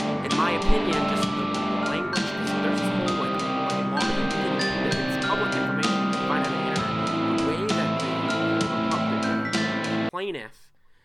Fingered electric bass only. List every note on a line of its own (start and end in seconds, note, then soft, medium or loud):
0.00 0.27 G1 medium
0.30 0.57 G1 medium
0.61 0.88 G1 medium
0.92 1.19 G1 medium
1.24 1.50 G1 medium
1.54 1.81 G1 medium
1.86 2.12 G1 medium
2.15 2.42 G1 medium
2.46 2.73 G1 medium
2.78 3.04 B1 medium
3.08 3.35 C2 loud
3.39 3.66 C2 medium
3.70 3.96 C2 medium
4.00 4.27 C2 medium
4.32 4.58 C2 medium
4.62 4.88 C2 medium
4.93 5.19 C2 loud
5.23 5.50 C2 medium
5.53 5.80 C2 medium
5.85 6.12 C2 medium
6.15 6.42 C2 medium
6.46 6.73 C2 medium
6.76 7.03 A1 medium
7.08 7.35 A1 medium
7.39 7.65 A1 medium
7.70 7.96 A1 medium
8.00 8.27 A1 medium
8.30 8.57 A1 medium
8.61 8.88 A1 loud
8.90 9.17 A1 medium
9.22 9.49 A1 medium
9.52 9.79 A1 medium
9.84 10.09 A1 medium